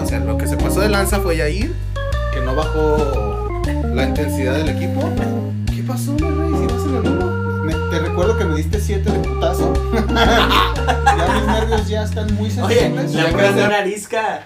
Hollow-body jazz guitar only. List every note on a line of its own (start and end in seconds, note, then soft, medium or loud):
0.58 0.89 D#3 medium
0.58 0.90 G3 medium
0.58 0.90 C#4 medium
0.58 0.90 F4 medium
3.98 4.13 G#3 medium
3.98 4.13 C4 medium
3.98 4.13 D4 medium
5.17 5.48 G#3 medium
5.17 5.48 C4 medium
5.17 5.48 D4 medium
6.52 6.67 D#3 medium
6.52 6.68 G3 medium
6.52 6.68 C#4 medium
6.52 6.68 F4 medium
7.04 7.19 D#3 medium
7.04 7.19 G3 medium
7.04 7.19 C#4 medium
7.04 7.19 F4 medium
9.07 9.22 E3 medium
9.07 9.22 A#3 medium
9.07 9.22 C#4 medium
9.07 9.23 G4 medium
9.58 9.73 E3 medium
9.58 9.73 A#3 medium
9.58 9.73 C#4 medium
9.58 9.74 G4 medium
10.26 10.56 G#3 medium
10.26 10.57 C4 medium
10.26 10.57 D4 medium
11.27 11.58 G#3 medium
11.27 11.58 C4 medium
11.27 11.58 D4 medium
12.79 13.10 F3 medium
12.79 13.10 B3 medium
12.79 13.10 D4 medium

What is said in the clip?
O sea, lo que se pasó de lanza fue Yair, que no bajó la intensidad del equipo. ¿Qué pasó, mi rey? Si vas en el 1. Me- te recuerdo que me diste 7 de putazo. ya mis nervios ya están muy Oye, sensibles. la pura casi- no era arisca.